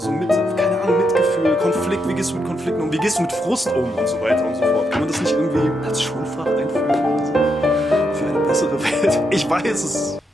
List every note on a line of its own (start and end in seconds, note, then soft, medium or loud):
0.02 1.72 A2 medium
0.29 1.42 F#3 medium
0.29 0.60 D#5 medium
0.58 0.88 D5 medium
0.87 1.73 F#4 medium
0.87 1.17 A#4 medium
1.15 1.43 C5 medium
1.45 1.61 D5 medium
1.61 2.96 A4 medium
1.75 3.61 F2 medium
2.05 3.29 C3 soft
2.36 3.61 F3 soft
2.67 3.62 A3 medium
2.99 3.15 A5 medium
3.16 3.32 F5 medium
3.33 3.63 C5 medium
3.65 5.51 F2 soft
3.65 3.99 C5 medium
3.97 4.61 A3 soft
3.97 4.31 D5 medium
4.29 5.51 C4 soft
4.29 4.60 D#5 medium
4.62 5.23 A3 soft
4.62 5.20 D5 medium
4.94 6.12 D4 soft
5.24 5.84 A3 soft
5.24 5.56 C5 medium
5.54 7.31 C2 medium
5.54 7.01 A4 medium
5.86 6.45 A3 soft
6.16 7.31 C4 soft
6.46 7.03 A3 medium
6.46 6.74 C5 medium
6.75 7.32 D4 medium
6.75 6.89 D5 medium
6.89 7.04 F5 medium
7.04 7.33 A3 soft
7.04 7.32 G5 medium
7.35 9.03 D#2 medium
7.35 7.62 C5 medium
7.63 8.19 D3 medium
7.63 7.93 D5 medium
7.91 9.04 G3 medium
7.91 8.36 D#5 medium
8.21 8.77 D3 medium
8.35 8.48 A#4 medium
8.49 9.62 A#3 medium
8.49 8.94 C5 medium
8.79 9.35 D3 soft
8.92 9.06 D5 medium
9.07 10.19 A#1 medium
9.07 9.91 D#5 medium
9.36 9.93 D3 soft
9.65 10.19 G3 soft
9.94 10.19 D3 soft
9.94 10.19 D5 medium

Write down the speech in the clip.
so mit, keine Ahnung, Mitgefühl, Konflikt, wie gehst du mit Konflikten um, wie gehst du mit Frust um und so weiter und so fort. Kann man das nicht irgendwie als Schulfach einführen oder so? Für eine bessere Welt? Ich weiß, es